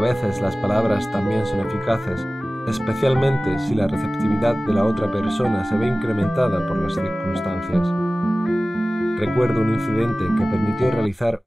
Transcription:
Already playing: nylon-string guitar E4 C5, oboe A4
0.10 nylon-string guitar B2 B4, oboe G#4
0.35 nylon-string guitar D4
0.48 nylon-string guitar A4
0.62 nylon-string guitar B3
0.87 nylon-string guitar D4 G#4
1.14 nylon-string guitar G#3
1.25 nylon-string guitar B4
1.39 nylon-string guitar D4
1.63 nylon-string guitar C3 A4, oboe E4
1.91 nylon-string guitar E4
2.03 oboe F4
2.17 nylon-string guitar C4
2.41 nylon-string guitar E4, oboe G4
2.67 nylon-string guitar A3
2.79 oboe A4, nylon-string guitar A5
2.93 nylon-string guitar E4
3.15 nylon-string guitar D3 G5, oboe B4
3.43 nylon-string guitar D4
3.53 nylon-string guitar F5
3.67 nylon-string guitar A3
3.91 nylon-string guitar D4 E5, oboe A4
4.19 nylon-string guitar A3
4.30 nylon-string guitar F5
4.44 nylon-string guitar D4
4.66 nylon-string guitar A3 E5, oboe G4
4.94 nylon-string guitar D4
5.07 nylon-string guitar D5
5.20 nylon-string guitar A3
5.27 nylon-string guitar F5
5.44 nylon-string guitar D4 G5, oboe F4
5.70 nylon-string guitar A3
5.82 nylon-string guitar F5
5.96 nylon-string guitar D4
6.21 nylon-string guitar E3 E5, oboe G4
6.48 nylon-string guitar C#4
6.59 nylon-string guitar D5
6.72 nylon-string guitar G3
6.97 nylon-string guitar C#4 C#5, oboe E4
7.24 nylon-string guitar G3
7.35 nylon-string guitar E5
7.49 nylon-string guitar C#4
7.72 nylon-string guitar F3 D5, oboe D4
7.98 nylon-string guitar F4
8.23 nylon-string guitar A3
8.46 oboe F4, nylon-string guitar F4
8.74 nylon-string guitar A3
9.00 nylon-string guitar F4
9.24 nylon-string guitar C#3 E5, oboe E4
9.52 nylon-string guitar E4
9.77 nylon-string guitar C#4
10.00 nylon-string guitar E4, oboe G4
10.28 nylon-string guitar A3
10.40 oboe A4, nylon-string guitar F5
10.54 nylon-string guitar E4
10.82 nylon-string guitar C#3 E5

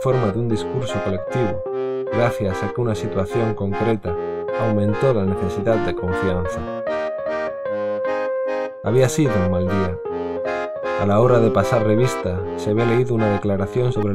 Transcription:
Already playing: tine electric piano C5
0.10 accordion A#3 D#4 G4, tine electric piano A#4
0.51 accordion F2, tine electric piano G#4
0.82 tine electric piano C5
0.88 accordion C4 F4 G#4, tine electric piano D#5
1.18 tine electric piano C#5
1.27 accordion C4 F4 G#4, tine electric piano C5
1.66 tine electric piano G4
1.71 accordion C3
2.07 accordion C4 E4, tine electric piano C5
2.12 accordion G4
2.47 accordion C4 E4, tine electric piano A#4
2.51 accordion G4
2.89 accordion F2, tine electric piano G#4
3.30 accordion C4 F4 G#4
3.71 accordion C4 F4 G#4
4.07 accordion F2, tine electric piano G#4
4.48 accordion C4 F4, tine electric piano C5
4.52 accordion G#4
4.88 accordion C4 F4 G#4, tine electric piano A#4
5.28 tine electric piano G#4
5.32 accordion A#2
5.58 tine electric piano G4
5.69 accordion A#3 D4 F4, tine electric piano F4
5.98 tine electric piano A#4
6.08 accordion A#3 D4 F4, tine electric piano A#4
6.45 tine electric piano C#5
6.49 accordion A#2
6.67 tine electric piano C#5
6.87 accordion A#3 D#4 G4, tine electric piano D#5
7.18 tine electric piano C#5
7.26 accordion A#3 D#4 G4, tine electric piano D#5
7.47 tine electric piano C#5
7.65 accordion G#2, tine electric piano C5
8.05 accordion C4 D#4 G#4, tine electric piano C5
8.46 accordion C4 D#4 G#4
8.86 accordion D#3, tine electric piano A#4
9.26 accordion A#3 D#4 G4, tine electric piano C5
9.67 accordion A#3 D#4 G4, tine electric piano A#4
10.05 accordion F2, tine electric piano G#4
10.37 tine electric piano C5
10.45 accordion C4 F4 G#4, tine electric piano D#5
10.76 tine electric piano C#5
10.83 accordion C4 F4 G#4, tine electric piano C5
11.05 tine electric piano G#4
11.23 accordion C3, tine electric piano G4
11.61 accordion C4 E4 G4, tine electric piano C5
11.82 tine electric piano C5
11.98 accordion C4, tine electric piano A#4
12.02 accordion E4 G4
12.38 accordion F2, tine electric piano G#4
12.77 accordion C4 F4 G#4
13.18 accordion C4 F4 G#4
13.58 accordion G#2, tine electric piano G#4
13.88 tine electric piano G4
13.96 accordion C4 D#4, tine electric piano G#4

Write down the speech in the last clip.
forma de un discurso colectivo, gracias a que una situación concreta aumentó la necesidad de confianza. Había sido un mal día. A la hora de pasar revista se había leído una declaración sobre